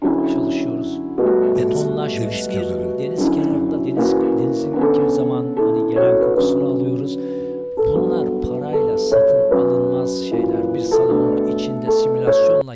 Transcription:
0.02 D3 F#3 C#4
0.06 E4
1.18 B2 G3
1.23 A3 F#4
3.17 F#2 D3 F#3 C#4
3.22 E4
3.96 E3 A#3 C#4
4.00 F#4
4.73 D3 B3
4.79 C#4 A4
5.57 E4 A4
5.96 F#4 C#5
6.21 F#4 B4
6.36 D3 F#3 C#4 B4
7.77 A4
7.94 G2 F#3 B3
8.72 A4
9.12 C#5
9.51 F#2 F#3 C#4 B4
10.30 F#2 A#2 E3
10.91 A4
11.09 B2 A3 D4
11.87 A4
12.27 C#5

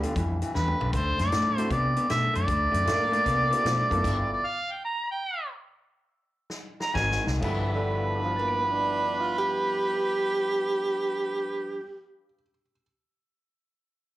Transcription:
0.01 G2 D3 B3 D4 F4 A4, closed hi-hat
0.16 F2 G2 E3, kick, closed hi-hat
0.42 G2 E3, closed hi-hat
0.54 E2 G2 D3 B4, snare
0.68 mid tom
0.80 B1 G2 D3, floor tom
0.92 D2 D3 A3 B4, kick, closed hi-hat
0.96 C5
1.19 F#2 D3 A3 D5, snare, closed hi-hat
1.32 A2 D3 A3, snare, closed hi-hat
1.56 D3 A3 C4 E4 F#4 A4 C5, closed hi-hat
1.70 C3 D3 B3 D5, kick, closed hi-hat
1.96 D3 B3, closed hi-hat
2.09 B2 D3 A3 E5, snare, closed hi-hat
2.33 F#2 D3 A3 D5, closed hi-hat
2.47 D2 D3 A3, kick, closed hi-hat
2.71 F#2 D3 A3, closed hi-hat
2.85 A2 D3 A3 A#3, snare, closed hi-hat
3.11 D3 A3, closed hi-hat
3.25 C3 D3 B3, kick, snare, closed hi-hat
3.51 D3 B3 C4 E4 F#4 A4, closed hi-hat
3.64 B2 D3 F3 A3, snare, closed hi-hat
3.90 F#2 D3 A3 A#3 B3 E4 F4 A4, kick, closed hi-hat
4.04 G1 G2 D3, kick, closed hi-hat, crash
4.33 D5
4.46 F5
4.72 G5
4.85 A#5
5.12 G5
6.50 snare
6.80 A#5, snare
6.93 G#1 G#2 D#3 C4 D#4 F#4 A#4 G#5, kick, snare
7.11 snare
7.24 C2 G#2 D#3, snare
7.40 G2 F3 B3 D4 A4, kick, crash
7.44 E4 B4
7.75 D3
7.91 D5
7.98 F5
8.06 A5
8.15 D6
8.24 F3 F6
8.36 A#3 A6
8.48 D7
8.72 D4
9.21 F4
9.38 G4

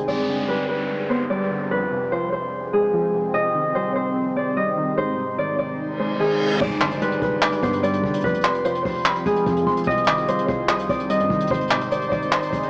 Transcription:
Already playing: G#4 C5
0.08 G2 G3 B4 D5, downlifter
0.28 D3
0.48 G3 B4
0.69 B4
1.10 B3 C5
1.30 G3 D5
1.51 D3
1.71 F2 F3 C4 G#4 B4
1.92 C3
2.12 F3 C5
2.32 C5
2.73 G#3 G#4
2.93 F3
3.14 C3
3.34 C3 G3 D#4 D#5
3.55 D#3
3.75 G3 C5
3.96 C5
4.36 C4 D5
4.57 G3 D#5
4.77 D#3
4.97 G#2 G#3 D#4 C5
5.18 C3
5.38 D#3 D5
5.59 D5
5.79 reverse cymbal
6.00 G#3 C5
6.20 D#3 G#4
6.41 C3
6.61 G1 G2 G3 G4 B4 D5, kick, crash, impact
6.71 closed hi-hat
6.81 D3 C6, clap, closed hi-hat
6.91 B1, closed hi-hat
7.02 G3 B4, closed hi-hat
7.12 closed hi-hat
7.22 G1 B4, kick, closed hi-hat
7.42 D6, clap, closed hi-hat
7.53 F1, closed hi-hat
7.63 G2 B3 C5, kick, closed hi-hat
7.73 closed hi-hat
7.83 G3 D5, closed hi-hat
7.93 closed hi-hat
8.04 G1 D3, kick
8.14 closed hi-hat
8.21 F1 F2 F3 C4 F4 G#4 B4, kick, closed hi-hat
8.27 closed hi-hat
8.34 closed hi-hat
8.41 C3 C6, clap, closed hi-hat
8.48 closed hi-hat
8.55 closed hi-hat
8.65 F3 C5, closed hi-hat
8.75 closed hi-hat
8.85 F1 C5, kick, open hi-hat
9.06 B5, clap, closed hi-hat
9.16 closed hi-hat
9.26 F1 G#3 G#4, kick, closed hi-hat
9.36 closed hi-hat
9.46 F2 F3, kick, closed hi-hat
9.57 closed hi-hat
9.67 F1 C3 C6, kick
9.77 closed hi-hat
9.84 C2 C3 G3 D#4 C5 D#5, kick, closed hi-hat
9.91 closed hi-hat
9.98 closed hi-hat
10.04 D#3 D6, clap, closed hi-hat
10.11 closed hi-hat
10.18 closed hi-hat
10.28 G3 C5, closed hi-hat
10.38 closed hi-hat
10.49 C2 C5, kick, closed hi-hat
10.69 D#6, clap, closed hi-hat
10.79 closed hi-hat
10.89 C2 C4 D5, kick, closed hi-hat
11.00 closed hi-hat
11.10 G3 D#5, closed hi-hat
11.20 G2, closed hi-hat
11.30 C2 D#3, kick
11.40 closed hi-hat
11.47 G#1 G#2 G#3 D#4 G#4 C5, kick, closed hi-hat
11.54 closed hi-hat
11.61 closed hi-hat
11.68 C3 D6, clap, closed hi-hat
11.74 closed hi-hat
11.81 closed hi-hat
11.91 D#3 D5, closed hi-hat
12.02 closed hi-hat
12.12 G#1 D5, kick, closed hi-hat, open hi-hat
12.22 closed hi-hat
12.32 C6, clap, closed hi-hat
12.42 closed hi-hat
12.52 G#1 G#3 C5, kick, closed hi-hat
12.63 closed hi-hat

